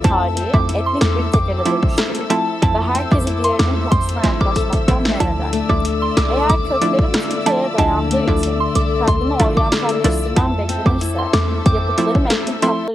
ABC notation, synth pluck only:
X:1
M:4/4
L:1/16
Q:1/4=93
K:F
V:1 name="Synth pluck"
[F,A,CE]3 [F,A,CE] z6 [F,A,CE] z3 [F,A,CE] z | [F,A,CE]3 [F,A,CE] z6 [F,A,CE] z3 [F,A,CE] z | [F,A,DE]3 [F,A,DE] z6 [F,A,DE] z3 [F,A,DE] z | [F,A,DE]3 [F,A,DE] z6 [F,A,DE] z3 [F,A,DE] z |
[F,A,CE]3 [F,A,CE] z6 [F,A,CE] z3 [F,A,CE] z |]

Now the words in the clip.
tarihi etnik bir tekele dönüştürür ve herkesi diğerinin konusuna yaklaşmaktan men eder. Eğer köklerim Türkiye'ye dayandığı için kendimi oryantalleştirmem beklenirse, yapıtlarım etnik tatlar